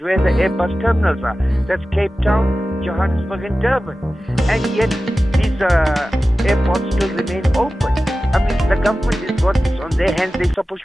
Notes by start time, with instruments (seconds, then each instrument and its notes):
0.16 analog synth bass C2, grand piano G3 C4 D#4 A#4
0.60 analog synth bass D#2
0.70 analog synth bass D#2
0.87 analog synth bass D#2
1.23 analog synth bass C2
1.40 analog synth bass C2
1.76 analog synth bass D#2
1.92 analog synth bass D#2
2.19 analog synth bass B1
2.27 analog synth bass C2, grand piano G3 C4 D#4 A#4
2.71 analog synth bass D#2
2.81 analog synth bass D#2
2.97 analog synth bass D#2
3.34 analog synth bass C2
3.50 analog synth bass C2
3.86 analog synth bass D#2
4.03 analog synth bass D#2
4.28 analog synth bass B1
4.38 analog synth bass C2, grand piano G3 C4 D#4 A#4, clean electric guitar C4, kick, closed hi-hat, crash
4.55 muted clean electric guitar stroke
4.64 clean electric guitar A#3, closed hi-hat
4.81 analog synth bass A#1, closed hi-hat
4.91 snare, closed hi-hat
5.08 clean electric guitar A#3
5.17 analog synth bass D#2, muted clean electric guitar stroke, kick, closed hi-hat
5.34 analog synth bass D#2, clean electric guitar C4, kick, closed hi-hat
5.43 clean electric guitar C4, kick, closed hi-hat
5.61 muted clean electric guitar stroke
5.70 analog synth bass C2, kick, closed hi-hat
5.86 clean electric guitar D#4, closed hi-hat
5.96 snare, closed hi-hat
6.13 analog synth bass C2, clean electric guitar C4
6.22 analog synth bass A#1, muted clean electric guitar stroke, kick, closed hi-hat
6.39 analog synth bass B1, clean electric guitar A#3, snare, closed hi-hat
6.48 analog synth bass C2, grand piano G3 C4 D#4 A#4, clean electric guitar C4, closed hi-hat
6.66 muted clean electric guitar stroke
6.75 clean electric guitar A#3, closed hi-hat
6.91 analog synth bass A#1, closed hi-hat
7.01 snare, closed hi-hat
7.19 clean electric guitar A#3
7.27 analog synth bass D#2, muted clean electric guitar stroke, closed hi-hat
7.44 analog synth bass D#2, clean electric guitar C4, kick, closed hi-hat
7.54 clean electric guitar C4, closed hi-hat
7.71 muted clean electric guitar stroke
7.80 analog synth bass C2, grand piano A5, kick, closed hi-hat
7.97 clean electric guitar D#4, closed hi-hat
8.07 clean electric guitar C4, grand piano G5, snare, closed hi-hat
8.23 analog synth bass C2, muted clean electric guitar stroke
8.33 analog synth bass D#1, grand piano F5, kick, closed hi-hat
8.49 analog synth bass E1, clean electric guitar A#3, grand piano D#5, snare, closed hi-hat
8.59 analog synth bass F1, grand piano F3 C4 D#4 G#4, clean electric guitar F4, kick, closed hi-hat
8.68 grand piano A4
8.76 muted clean electric guitar stroke
8.86 clean electric guitar A3, closed hi-hat
9.02 analog synth bass F1, closed hi-hat
9.12 snare, closed hi-hat
9.29 clean electric guitar A3
9.38 analog synth bass G1, muted clean electric guitar stroke, kick, closed hi-hat
9.55 analog synth bass G1, clean electric guitar C4, kick, closed hi-hat
9.65 clean electric guitar C4, kick, closed hi-hat
9.82 muted clean electric guitar stroke
9.91 analog synth bass F1, kick, closed hi-hat
10.08 clean electric guitar D#4, closed hi-hat
10.18 snare, closed hi-hat
10.34 analog synth bass F1, clean electric guitar C4
10.44 analog synth bass D#1, muted clean electric guitar stroke, kick, closed hi-hat